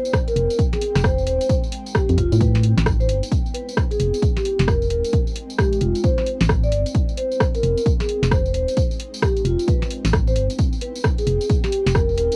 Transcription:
Already playing: B3 C4 E4 C5 G5
0.05 tambourine
0.13 kick, cross-stick, tambourine
0.27 A#4, closed hi-hat, tambourine
0.36 F1 G#3 D#4, open hi-hat
0.50 closed hi-hat, tambourine
0.59 kick, closed hi-hat, tambourine
0.73 G#4, snare, closed hi-hat, tambourine
0.81 open hi-hat
0.95 F1, cross-stick, snare, closed hi-hat, tambourine
1.04 C5, kick, cross-stick, tambourine
1.18 tambourine
1.27 D#1 C5, open hi-hat
1.41 closed hi-hat, tambourine
1.49 kick, closed hi-hat, tambourine
1.64 tambourine
1.72 open hi-hat
1.86 tambourine
1.95 G4, kick, cross-stick, tambourine
2.09 F2, closed hi-hat, tambourine
2.18 F1 F4, kick, open hi-hat
2.32 A2, closed hi-hat, tambourine
2.40 B3 E4 B4, kick, closed hi-hat, tambourine
2.55 snare, tambourine
2.63 open hi-hat
2.77 A1, snare, closed hi-hat, tambourine
2.86 kick, cross-stick, tambourine
3.00 C5, tambourine
3.09 G1, open hi-hat
3.23 closed hi-hat, tambourine
3.31 kick, closed hi-hat, tambourine
3.46 tambourine
3.54 B4, open hi-hat
3.68 tambourine
3.77 kick, cross-stick, tambourine
3.91 G#4, closed hi-hat, tambourine
4.00 F1 G#3 C4 D#4, open hi-hat
4.14 closed hi-hat, tambourine
4.22 kick, closed hi-hat, tambourine
4.36 G4, snare, tambourine
4.45 open hi-hat
4.59 F1, snare, closed hi-hat, tambourine
4.68 A#4, kick, cross-stick, tambourine
4.82 tambourine
4.90 D#1 A#4, open hi-hat
5.05 closed hi-hat, tambourine
5.13 kick, closed hi-hat, tambourine
5.27 tambourine
5.36 open hi-hat
5.50 tambourine
5.59 G4, kick, cross-stick, tambourine
5.73 closed hi-hat, tambourine
5.81 F1 F4, open hi-hat
5.95 closed hi-hat, tambourine
6.04 B3 E4 C5, kick, closed hi-hat, tambourine
6.18 snare, tambourine
6.27 open hi-hat
6.41 A1, snare, closed hi-hat, tambourine
6.49 kick, cross-stick
6.64 D5, tambourine
6.72 G1, open hi-hat
6.86 closed hi-hat, tambourine
6.95 kick, closed hi-hat, tambourine
7.09 tambourine
7.18 C5, open hi-hat
7.32 tambourine
7.40 kick, cross-stick, tambourine
7.55 A#4, closed hi-hat, tambourine
7.63 F1 G#3 D#4 G5, open hi-hat
7.78 closed hi-hat, tambourine
7.86 kick, closed hi-hat, tambourine
8.00 G#4, snare, tambourine
8.09 open hi-hat
8.23 F1, snare, closed hi-hat, tambourine
8.31 C5, kick, cross-stick, tambourine
8.46 tambourine
8.54 D#1 C5, open hi-hat
8.68 closed hi-hat, tambourine
8.77 kick, closed hi-hat, tambourine
8.91 tambourine
9.00 open hi-hat
9.14 tambourine
9.22 G4, kick, cross-stick, tambourine
9.37 closed hi-hat, tambourine
9.45 F1 F4, open hi-hat
9.59 closed hi-hat, tambourine
9.68 B3 E4 B4, kick, closed hi-hat, tambourine
9.82 snare, tambourine
9.91 open hi-hat
10.05 A1, snare, closed hi-hat, tambourine
10.13 kick, cross-stick
10.27 C5, tambourine
10.36 G1, open hi-hat
10.50 closed hi-hat, tambourine
10.58 kick, closed hi-hat, tambourine
10.73 tambourine
10.81 B4, open hi-hat
10.95 tambourine
11.04 kick, cross-stick, tambourine
11.18 G#4, closed hi-hat, tambourine
11.27 F1 G#3 D#4, open hi-hat
11.41 closed hi-hat, tambourine
11.49 kick, closed hi-hat, tambourine
11.64 G4, snare, tambourine
11.72 open hi-hat
11.86 F1, snare, closed hi-hat, tambourine
11.95 A#4, kick, cross-stick, tambourine
12.09 tambourine
12.18 D#1 A#4, open hi-hat
12.32 closed hi-hat, tambourine

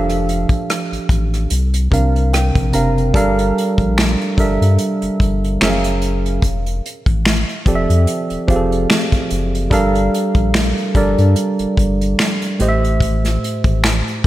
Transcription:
Already playing: F1 F3 D4 G4 A4 F5
0.09 cross-stick, closed hi-hat
0.29 closed hi-hat
0.49 A1, kick, closed hi-hat
0.70 cross-stick, closed hi-hat
0.92 A1, closed hi-hat
1.09 A1, kick, closed hi-hat
1.34 cross-stick, closed hi-hat
1.50 C2, closed hi-hat
1.74 closed hi-hat
1.91 C2 C3 C4 D4 A#4 F5, kick, closed hi-hat
2.16 closed hi-hat
2.33 G5, cross-stick, closed hi-hat
2.55 A#1, kick, closed hi-hat
2.72 F#1 C3 C4 D4 A#4 F5 A#5, closed hi-hat
2.98 closed hi-hat
3.14 G1 G3 D4 A4 A#4 F5, kick, closed hi-hat
3.39 closed hi-hat
3.58 closed hi-hat
3.78 A#1, kick, closed hi-hat
3.98 finger snap, snare, closed hi-hat
4.21 closed hi-hat
4.37 G1 G3 D4 A4 A#4 E5, kick, closed hi-hat
4.61 G2, closed hi-hat
4.78 closed hi-hat
5.02 G1, closed hi-hat
5.20 G1, kick, closed hi-hat
5.44 closed hi-hat
5.61 F#1 F#3 C#4 G#4 A#4 E5, finger snap, snare, closed hi-hat
5.70 F5
5.84 closed hi-hat
6.02 closed hi-hat
6.26 closed hi-hat
6.42 F1, kick, closed hi-hat
6.66 closed hi-hat
6.86 closed hi-hat
7.06 A1, kick, closed hi-hat
7.25 finger snap, snare, closed hi-hat
7.49 closed hi-hat
7.66 F1 F3 C4 G4 A4 D5, kick, closed hi-hat
7.75 E5
7.90 F2, closed hi-hat
8.07 closed hi-hat
8.30 F1, closed hi-hat
8.47 F1 F3 C4 G4 G#4 F5, kick, closed hi-hat
8.56 A4
8.72 closed hi-hat
8.90 finger snap, snare, closed hi-hat
9.12 kick, closed hi-hat
9.31 F#1, closed hi-hat
9.55 closed hi-hat
9.70 G1 G3 D4 A4 A#4 F5, kick, closed hi-hat
9.95 closed hi-hat
10.14 closed hi-hat
10.35 A#1, kick, closed hi-hat
10.54 finger snap, snare, closed hi-hat
10.78 closed hi-hat
10.94 G1 G3 D4 A4 A#4 D5, kick, closed hi-hat
11.18 G2, closed hi-hat
11.36 closed hi-hat
11.59 G1, closed hi-hat
11.77 G1, kick, closed hi-hat
12.01 closed hi-hat
12.19 finger snap, snare, closed hi-hat
12.42 closed hi-hat
12.59 A1 A2 A3 G4 C5 D#5, closed hi-hat
12.69 E5
12.84 closed hi-hat
13.01 kick, closed hi-hat
13.25 snare, closed hi-hat
13.44 closed hi-hat
13.64 A1, kick, closed hi-hat
13.84 finger snap, snare, closed hi-hat
14.08 closed hi-hat

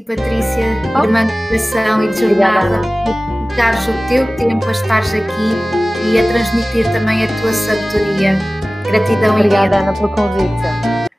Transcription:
0.16 C2 C3 D#3 G3 C4 G4
0.39 D#3 G3 C4 G4 B4
0.61 D#4
0.83 F2 D#3 G3 C4 G4 C5
1.06 D5, muted nylon-string guitar stroke
1.29 G#4
1.49 D2 F3 G#3 C4 F4
1.72 C5
1.94 D3 G#3 C4 F4 C5
2.17 G#3 C4 F4 G#4
2.61 G1 G#3 C4 F4 B4
2.83 F4, muted nylon-string guitar stroke
3.06 D4
3.27 C2 G3 B3 F4
3.50 G4 G#4
3.72 C3 D#3 G3 C4 G4, high bongo, maracas
3.94 D#3 G3 C4 G4, high bongo
4.17 D#4, high bongo, maracas
4.38 G2 D#3 G3 C4 G4, maracas
4.61 F4 C5, muted nylon-string guitar stroke, high bongo, maracas
4.83 D#4 G4, high bongo
5.05 F2 D#3 G3 C4 G4, high bongo, low bongo, maracas
5.28 G#4 C5, high bongo, maracas
5.50 C3 F3 G#3 C4 F4, high bongo, maracas
5.72 F3 G#3 C4 F4 G#4, high bongo
5.95 C4, high bongo, maracas
6.17 C2 F3 G#3 C4 F4, maracas
6.39 muted nylon-string guitar stroke, high bongo, maracas
6.62 C4, high bongo, maracas
6.83 G#1 F3 G#3 C4 F4, high bongo, low bongo, maracas
7.06 G#4, maracas
7.28 D#3 G#3 C4 D#4 G#4, high bongo, maracas
7.51 G#3 C4 D#4 G#4, high bongo, maracas
7.73 D#4, high bongo, maracas
7.95 D#2 G#3 C4 D#4 G#4, maracas
8.17 G4 C5, muted nylon-string guitar stroke, high bongo, maracas
8.40 G#4, high bongo
8.62 G2 C4 D#4 F4 G#4, high bongo, low bongo, maracas
8.84 G4 B4, high bongo, maracas
9.06 B2 D3 G3 B3 G4, high bongo, maracas
9.28 D3 G3 B3 G4, high bongo
9.50 B3, high bongo, maracas
9.72 D2 D3 G3 B3 D4 G4, high bongo, maracas
9.95 muted nylon-string guitar stroke, high bongo, maracas
10.17 B3, high bongo, maracas
10.38 A#1 D3 G3 B3 D4 G4, high bongo, low bongo, maracas
10.62 G#4, maracas
10.83 D3 A#3 D4 F4 G4, high bongo, maracas
11.04 F4

